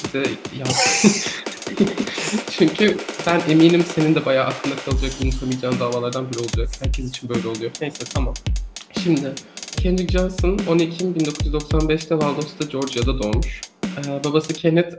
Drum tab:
CC |------------------------------------------------------------------------------------------------|------------------------------------------------------------------------------------------------|------------------------------------------------------------------------------------------------|x-----------------------------------------------------------------------------------------------|
HH |x-----------x-----------x-----------x-----------x-----------x-----------x-----------x--x--x--x--|x-----------x-----------x-----------x-----------x-----------x-----------x-----------x--x--x--x--|x-----------x-----------x-----------x-----------------------------------------------------------|x-----------x-----------x-----------x-----------x-----------x-----------x-----------x--x--x--x--|
SD |o-----------o-----------o-----------o-----------o-----------o-----------o-----------o-----------|o-----o-----o-----o-----o-----o-----o-----o-----o-----o-----o-----o-----o-----o-----o-----o-----|o-----o-----o-----o-----o-----o-----o-----o-----------------------------o-------o-------o-------|------------------------------------------------o-----------------------------------------------|
BD |o-----------------------o-----------------------o-----------------------o-----------------------|o-----------------------o-----------------------o-----------------------o-----------------------|o-----------------------o-----------------------------------------------------------------------|o-----------------o-----------------------------------------------------------------------------|

CC |------------------------------------------------------------------------------------------------|------------------------------------------------------------------------------------------------|------------------------------------------------------------------------------------------------|------------------------------------------------------------------------------------------------|
HH |x-----------x-----------x-----------x-----------x-----------x-----------x-----------x--x--x--x--|x-----------x-----------x-----------x-----------x-----------x-----------x-----------x--x--x--x--|x-----------x-----------x-----------x-----------x-----------x-----------x-----------x--x--x--x--|x-----------x-----------x-----------x-----------x-----------x-----------x-----------x--x--x--x--|
SD |------------------------------------------------o-----------------------------------------------|------------------------------------------------o-----------------------------------------------|------------------------------------------------o-----------------------------------------------|------------------------------------------------o-----------------------------------------------|
BD |o-----------------o-----------------------------------------------------------------------------|o-----------------o-----------------------------------------------------------------------------|o-----------------o-----------------o-----------------------------------------------------------|o-----------------o-----------------------------------------------------------------------------|

CC |------------------------------------------------------------------------------------------------|
HH |x-----------x-----------x-----------x-----------x-----------x-----------x-----------x--x--x-----|
SD |------------------------------------------------o-----------------------------------------------|
BD |o-----------------o-----------------------------------------------------------------------------|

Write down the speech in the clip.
bize? Çünkü ben eminim senin de bayağı aklında kalacak, unutamayacağın davalardan biri olacak. Herkes için böyle oluyor. Neyse tamam. Şimdi Kendrick Johnson 10 Ekim 1995'te Valdos'ta Georgia'da doğmuş. Ee, babası Kenneth,